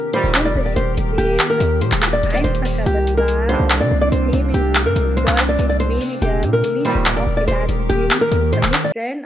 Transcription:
0.00 2.83 D#3 medium
0.00 8.92 A#3 medium
0.00 2.83 G4 medium
0.00 0.11 A#4 medium
0.00 2.83 A#4 medium
0.13 0.53 A#2 loud
0.13 0.53 D#3 loud
0.13 0.53 G3 loud
0.13 0.43 C5 medium
0.13 closed hi-hat medium
0.24 0.46 D1 loud
0.34 clap loud
0.34 closed hi-hat medium
0.45 0.55 F1 loud
0.45 0.61 D5 medium
0.55 0.76 D#1 loud
0.66 0.74 D5 medium
0.76 0.97 D#1 loud
0.76 0.93 C5 medium
0.76 closed hi-hat medium
0.97 1.18 D#1 loud
0.97 closed hi-hat medium
1.18 1.38 D#1 loud
1.18 1.48 G4 loud
1.18 closed hi-hat medium
1.39 clap loud
1.39 closed hi-hat medium
1.50 1.79 A#4 medium
1.60 1.83 D#2 loud
1.60 closed hi-hat medium
1.81 1.91 A#2 loud
1.81 2.11 C5 medium
1.81 closed hi-hat medium
1.92 2.22 D#1 loud
1.92 clap medium
1.92 closed hi-hat soft
2.02 clap loud
2.02 closed hi-hat medium
2.13 2.29 D5 medium
2.23 2.43 D#1 loud
2.23 closed hi-hat medium
2.30 2.42 D5 medium
2.30 closed hi-hat medium
2.37 closed hi-hat medium
2.44 2.85 D#1 loud
2.44 2.84 C5 medium
2.44 closed hi-hat medium
2.55 closed hi-hat soft
2.65 open hi-hat medium
2.86 3.57 C2 loud
2.86 6.19 C3 medium
2.86 6.19 C4 medium
2.86 6.19 D4 medium
2.86 3.16 G4 loud
2.86 closed hi-hat medium
3.07 closed hi-hat medium
3.17 3.47 A#4 medium
3.28 closed hi-hat medium
3.49 3.89 D#2 loud
3.49 3.89 G2 loud
3.49 3.89 D3 loud
3.49 3.79 C5 medium
3.49 closed hi-hat medium
3.60 3.82 C2 loud
3.70 clap loud
3.70 closed hi-hat medium
3.80 3.91 C3 loud
3.80 3.97 D5 medium
3.91 4.11 C2 loud
4.01 4.10 D5 medium
4.12 4.32 C2 loud
4.12 4.28 C5 medium
4.12 closed hi-hat medium
4.33 4.53 C2 loud
4.33 closed hi-hat medium
4.54 4.87 C2 loud
4.54 4.84 G4 loud
4.54 closed hi-hat medium
4.75 clap loud
4.75 closed hi-hat medium
4.85 4.95 G2 loud
4.85 5.15 A#4 medium
4.96 5.26 C2 loud
4.96 closed hi-hat medium
5.17 5.46 C5 medium
5.17 closed hi-hat medium
5.27 5.58 C2 loud
5.27 clap medium
5.38 clap loud
5.38 closed hi-hat medium
5.49 5.65 D5 medium
5.59 5.99 C2 loud
5.59 closed hi-hat medium
5.69 5.78 D5 medium
5.80 6.19 C5 medium
5.80 closed hi-hat medium
6.01 open hi-hat medium
6.22 6.44 D#1 loud
6.22 8.92 D#3 medium
6.22 8.92 G4 medium
6.22 6.51 G4 loud
6.22 8.92 A#4 medium
6.22 closed hi-hat medium
6.43 6.63 A#2 loud
6.43 closed hi-hat medium
6.53 6.83 A#4 medium
6.64 closed hi-hat medium
6.85 7.25 A#2 medium
6.85 7.25 D#3 loud
6.85 7.25 G3 loud
6.85 7.14 C5 medium
6.85 closed hi-hat medium
6.95 7.18 D1 loud
7.06 clap loud
7.06 closed hi-hat medium
7.16 7.26 F1 loud
7.16 7.33 D5 medium
7.27 7.47 D#1 loud
7.37 7.45 D5 medium
7.48 7.68 D#1 loud
7.48 7.64 C5 medium
7.48 closed hi-hat medium
7.69 7.89 D#1 loud
7.69 closed hi-hat medium
7.89 8.10 D#1 loud
7.89 8.19 G4 loud
7.89 closed hi-hat medium
8.11 clap loud
8.11 closed hi-hat medium
8.21 8.51 A#4 medium
8.32 8.54 D#2 loud
8.32 closed hi-hat medium
8.53 8.63 A#2 loud
8.53 8.82 C5 medium
8.53 closed hi-hat medium
8.63 8.73 D#1 loud
8.63 clap medium
8.63 closed hi-hat soft
8.74 clap loud
8.74 closed hi-hat medium
8.84 8.92 D5 medium

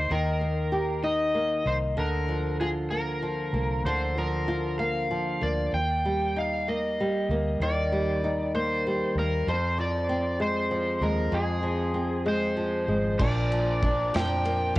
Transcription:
0.00 0.41 A#3 soft
0.00 1.02 D#4 soft
0.00 0.71 G4 soft
0.00 0.15 C5 medium
0.10 1.62 D#2 medium
0.10 1.96 D#3 medium
0.10 1.07 A#4 medium
0.41 1.34 A#3 soft
0.72 2.03 G4 soft
1.03 1.65 D#4 soft
1.03 1.68 D#5 medium
1.34 2.91 A#3 soft
1.66 1.95 C2 medium
1.66 2.03 D#4 soft
1.66 1.75 C5 medium
1.97 3.49 D2 medium
1.97 3.84 D3 medium
1.97 2.60 A#4 medium
2.28 3.21 F3 soft
2.61 4.47 F4 medium
2.61 2.69 G#4 medium
2.91 3.54 A#3 soft
2.91 3.86 A#4 medium
3.22 4.16 F3 soft
3.53 3.82 C2 medium
3.53 4.79 A#3 soft
3.84 5.37 D2 medium
3.84 5.73 D3 medium
3.84 4.17 C5 medium
4.18 5.09 F3 soft
4.18 4.75 A#4 medium
4.48 5.79 F4 soft
4.79 5.41 A#3 soft
4.79 5.43 F5 medium
5.11 5.79 F3 soft
5.41 5.71 D2 medium
5.41 6.68 A#3 soft
5.41 5.71 D5 medium
5.73 7.25 D#2 medium
5.73 6.38 G5 medium
6.05 6.98 G3 soft
6.36 8.23 D#4 soft
6.36 6.69 F5 medium
6.68 7.30 A#3 soft
6.68 7.63 D#5 medium
7.00 7.91 G3 soft
7.29 7.58 D2 medium
7.29 8.54 A#3 soft
7.60 9.12 D#2 medium
7.60 9.47 D#3 medium
7.60 8.55 D5 medium
7.92 8.85 G3 soft
8.24 9.54 D#4 soft
8.55 9.16 A#3 medium
8.55 9.18 C5 medium
8.87 9.54 G3 soft
9.15 9.45 D#2 medium
9.15 9.54 A#3 soft
9.15 9.46 A#4 medium
9.47 10.98 F2 medium
9.47 11.31 F2 medium
9.47 9.80 C5 medium
9.78 10.71 F3 soft
9.78 10.42 D5 medium
10.09 11.93 C4 medium
10.40 11.01 G#3 medium
10.40 11.05 C5 medium
10.71 11.62 F3 medium
11.01 11.30 D#2 medium
11.01 12.24 G#3 soft
11.01 11.34 A#4 medium
11.32 13.20 F2 medium
11.32 12.84 F2 medium
11.32 12.85 G#4 medium
11.63 12.57 F3 soft
11.94 13.20 C4 soft
12.26 12.87 G#3 medium
12.26 13.24 C5 medium
12.57 13.26 F3 soft
12.88 13.18 G#1 medium
12.88 13.26 G#3 soft
13.19 14.10 A#1 medium
13.19 14.78 A#2 medium
13.19 14.78 F3 medium
13.19 14.78 A#3 medium
13.19 14.78 D4 medium
13.19 13.82 D4 medium
13.19 14.78 A#4 medium
13.19 14.78 D5 medium
13.19 14.16 D5 medium
13.19 kick loud
13.19 crash medium
13.52 14.13 F3 medium
13.52 ride soft
13.83 14.78 D4 medium
13.83 kick medium
13.83 ride soft
14.14 14.73 F2 medium
14.14 14.76 F3 medium
14.14 14.77 G5 medium
14.14 snare medium
14.14 ride medium
14.45 14.78 A#3 medium
14.45 ride soft

